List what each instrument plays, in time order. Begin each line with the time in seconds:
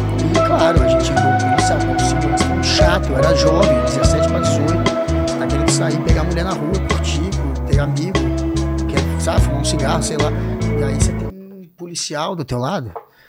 Already playing: fingered electric bass G#1, clean electric guitar G#2 F#3 C4, string machine E3 C4 F#4
0.18 clean electric guitar E4, shaker
0.34 clean electric guitar C4, synth keys E5, cross-stick, closed hi-hat, shaker
0.58 clean electric guitar E4, shaker
0.76 fingered electric bass B1, clean electric guitar C4, kick, closed hi-hat, shaker
0.99 clean electric guitar F#3, shaker
1.16 fingered electric bass G#2, clean electric guitar G#2, synth keys F#5, closed hi-hat, shaker
1.39 clean electric guitar C4, shaker
1.57 fingered electric bass G#1, clean electric guitar F#3, cross-stick, closed hi-hat, shaker
1.79 clean electric guitar E4, shaker
1.98 fingered electric bass B1, clean electric guitar C4, closed hi-hat, shaker
2.21 clean electric guitar E4, shaker
2.39 fingered electric bass E1, clean electric guitar C4, cross-stick, closed hi-hat, shaker
2.62 clean electric guitar F#3, shaker
2.79 fingered electric bass C#2, clean electric guitar C#3, string machine C#3 B3 E4, synth keys D#5, kick, closed hi-hat, shaker
3.03 clean electric guitar B3, shaker
3.19 fingered electric bass C#2, clean electric guitar G#3, synth keys C#5
3.23 closed hi-hat, shaker
3.44 clean electric guitar E4, shaker
3.60 clean electric guitar B3, synth keys D#5, cross-stick, closed hi-hat, shaker
3.85 clean electric guitar E4, shaker
4.02 fingered electric bass E2, clean electric guitar B3, synth keys E5, kick, closed hi-hat, shaker
4.27 clean electric guitar G#3, shaker
4.44 fingered electric bass G#2, clean electric guitar C#3, closed hi-hat, shaker
4.67 fingered electric bass G#1, clean electric guitar B3, shaker
4.86 clean electric guitar G#3, cross-stick, closed hi-hat, shaker
5.08 fingered electric bass D#2, clean electric guitar E4, shaker
5.27 clean electric guitar B3, muted fingered electric bass stroke, closed hi-hat, shaker
5.49 fingered electric bass C#2, clean electric guitar E4, shaker
5.67 fingered electric bass C#3, clean electric guitar B3, cross-stick, closed hi-hat, shaker
5.91 clean electric guitar G#3, shaker
6.09 fingered electric bass C#2, clean electric guitar C#3 E4, kick, closed hi-hat, shaker
6.31 shaker
6.51 clean electric guitar A3, closed hi-hat, shaker
6.71 fingered electric bass C#2, clean electric guitar B3, shaker
6.90 fingered electric bass D#2, clean electric guitar G#3, cross-stick, closed hi-hat, shaker
7.14 shaker
7.32 fingered electric bass C#2, clean electric guitar B3, closed hi-hat, shaker
7.55 shaker
7.73 fingered electric bass C#3, clean electric guitar G#3, kick, closed hi-hat, shaker
7.96 shaker
8.14 fingered electric bass C#2, clean electric guitar E4, cross-stick, closed hi-hat, shaker
8.38 shaker
8.54 fingered electric bass C#2, clean electric guitar G#3, closed hi-hat, shaker
8.78 shaker
8.96 fingered electric bass E2, clean electric guitar B3, cross-stick, closed hi-hat, shaker
9.20 shaker
9.36 fingered electric bass B1, clean electric guitar B2 D#4, kick, closed hi-hat
9.77 clean electric guitar A3, closed hi-hat
10.19 fingered electric bass A1, clean electric guitar F#3, cross-stick, closed hi-hat
10.60 fingered electric bass A1, clean electric guitar A3, closed hi-hat
11.00 clean electric guitar F#3, kick, closed hi-hat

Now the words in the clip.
e claro, a gente andou com policial, andou com segurança, foi muito chato. Eu era jovem, 17 para 18. Você tá querendo sair, pegar mulher na rua, curtir, cu- ter amigo, não- quer, sabe, fumar um cigarro, sei lá. E aí você tem um policial do teu lado.